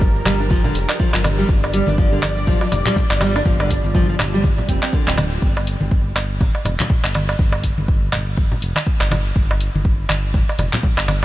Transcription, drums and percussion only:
0.01 kick, maracas
0.16 maracas
0.26 clap, open hi-hat, darbuka ka, high conga, low conga, maracas
0.41 maracas
0.50 kick, high conga, maracas
0.64 low conga, maracas
0.75 open hi-hat, maracas
0.89 clap, darbuka tek, maracas
1.00 kick, maracas
1.13 clap, darbuka tek
1.24 open hi-hat, darbuka ka, high conga, low conga, maracas
1.40 maracas
1.49 kick, maracas
1.63 darbuka ka, maracas
1.73 open hi-hat, maracas
1.87 high conga, maracas
1.98 kick, maracas
2.12 maracas
2.22 clap, open hi-hat, darbuka ka, high conga, maracas
2.37 maracas
2.47 kick, low conga, maracas
2.61 darbuka ka, maracas
2.72 open hi-hat, darbuka tek, high conga, low conga, maracas
2.86 clap, low conga, maracas
2.96 kick, low conga, maracas
3.10 clap, darbuka tek
3.21 open hi-hat, darbuka ka, high conga, maracas
3.36 darbuka tek, maracas
3.45 kick, low conga, maracas
3.60 darbuka ka, maracas
3.70 kick, open hi-hat, maracas
3.84 high conga, maracas
3.95 kick, maracas
4.09 maracas
4.19 clap, open hi-hat, darbuka ka, high conga, darbuka tek, low conga, maracas
4.35 maracas
4.44 kick, high conga, maracas
4.58 low conga, maracas
4.68 kick, open hi-hat, maracas
4.83 clap, darbuka tek, maracas
4.93 kick, maracas
5.07 clap, darbuka tek, maracas
5.18 open hi-hat, darbuka ka, high conga, low conga, maracas
5.32 maracas
5.42 kick
5.57 darbuka ka
5.67 open hi-hat
5.81 high conga
5.91 kick
6.16 clap, open hi-hat, darbuka ka
6.41 kick, low conga
6.55 darbuka ka
6.65 open hi-hat, darbuka tek, high conga, low conga
6.80 clap, high conga, low conga
6.90 kick, low conga
7.04 clap, darbuka tek
7.14 open hi-hat, darbuka ka, high conga
7.29 darbuka tek
7.39 kick, low conga
7.52 darbuka ka
7.64 kick, open hi-hat
7.78 high conga
7.88 kick
8.12 clap, open hi-hat, darbuka ka, low conga
8.37 kick, high conga
8.52 low conga
8.62 open hi-hat
8.76 clap, high conga, darbuka tek
8.87 kick
9.01 clap, darbuka tek
9.11 open hi-hat, darbuka ka, high conga, low conga
9.36 kick
9.51 darbuka ka
9.61 open hi-hat
9.75 high conga
9.85 kick
10.09 clap, open hi-hat, darbuka ka, high conga
10.34 kick, low conga
10.49 darbuka ka
10.59 open hi-hat, high conga, darbuka tek, low conga
10.73 clap, low conga
10.83 kick, low conga
10.98 clap, darbuka tek
11.08 open hi-hat, darbuka ka, high conga

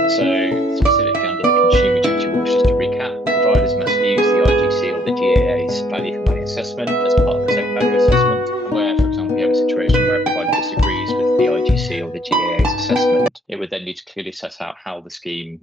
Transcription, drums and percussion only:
0.82 kick
1.73 kick
2.65 kick
3.55 kick
4.45 kick
5.36 kick
6.27 kick
7.18 kick
8.08 kick
8.99 kick
9.89 kick
10.79 kick
11.69 kick
12.59 kick

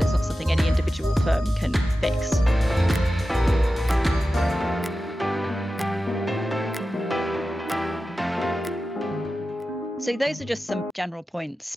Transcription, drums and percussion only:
0.01 kick, closed hi-hat, shaker
0.17 shaker
0.30 open hi-hat, shaker
0.46 shaker
0.59 kick, clap, closed hi-hat, shaker
0.74 shaker
0.88 open hi-hat, shaker
1.03 shaker
1.17 kick, closed hi-hat, shaker
1.32 shaker
1.46 open hi-hat, shaker
1.61 shaker
1.74 kick, clap, closed hi-hat, shaker
1.90 shaker
2.03 open hi-hat, shaker
2.19 shaker
2.32 kick, closed hi-hat, shaker
2.48 shaker
2.61 open hi-hat, shaker
2.76 shaker
2.90 kick, clap, closed hi-hat, shaker
3.05 shaker
3.19 open hi-hat, shaker
3.34 shaker
3.47 kick, closed hi-hat, shaker
3.63 shaker
3.76 open hi-hat, shaker
3.92 shaker
4.05 kick, clap, closed hi-hat, shaker
4.21 shaker
4.34 open hi-hat, shaker
4.49 shaker

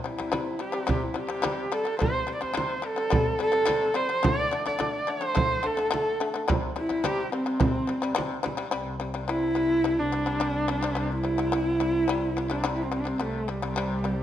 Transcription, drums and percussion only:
0.20 frame drum
0.32 frame drum
0.89 frame drum
1.03 frame drum
1.16 frame drum
1.45 frame drum
2.02 frame drum
2.43 frame drum
2.57 frame drum
3.13 frame drum
3.27 frame drum
3.40 frame drum
3.68 frame drum
4.25 frame drum
4.68 frame drum
4.81 frame drum
5.37 frame drum
5.52 frame drum
5.67 frame drum
5.94 frame drum
6.49 frame drum
6.90 frame drum
7.04 frame drum
7.60 frame drum
7.76 frame drum
7.90 frame drum
8.18 frame drum
8.46 frame drum

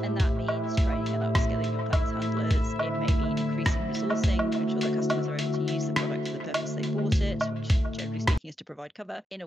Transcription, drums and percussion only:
0.20 kick, closed hi-hat
0.48 low woodblock
0.77 kick, closed hi-hat
1.06 closed hi-hat
1.35 kick, cross-stick, closed hi-hat
1.64 closed hi-hat
1.93 kick, closed hi-hat, low woodblock
2.22 closed hi-hat
2.51 kick, closed hi-hat
2.79 low woodblock
3.08 kick, closed hi-hat
3.37 closed hi-hat
3.66 kick, cross-stick, closed hi-hat
3.95 closed hi-hat
4.10 low woodblock
4.24 kick, closed hi-hat
4.39 low woodblock
4.52 closed hi-hat
4.81 closed hi-hat
5.10 closed hi-hat, low woodblock
5.39 closed hi-hat
5.68 closed hi-hat
5.96 cross-stick, closed hi-hat
6.25 closed hi-hat
6.54 closed hi-hat, low woodblock
6.83 closed hi-hat
7.12 kick, closed hi-hat
7.41 low woodblock
7.70 kick, closed hi-hat
7.99 closed hi-hat
8.27 kick, cross-stick, closed hi-hat

